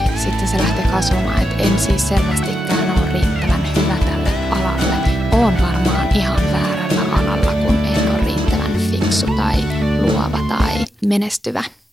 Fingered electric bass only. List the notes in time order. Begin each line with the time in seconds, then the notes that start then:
0.06 A1
0.85 A1
1.12 A1
1.37 A1
1.90 C#2
2.17 D2
2.97 D2
3.23 D2
3.49 D2
4.01 D2
4.28 C2
5.06 C2
5.33 C2
5.59 C2
6.11 C2
6.37 D2
7.16 D2
7.43 D2
7.69 D2
8.21 D2
8.48 D2
8.74 F#2
9.27 C#2
9.54 D2
10.61 D2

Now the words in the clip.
sitten se lähtee kasvamaan, että en siis selvästikään ole riittävän hyvä tälle alalle. Oon varmaan ihan väärällä alalla, kun en ole riittävän fiksu tai luova tai menestyvä.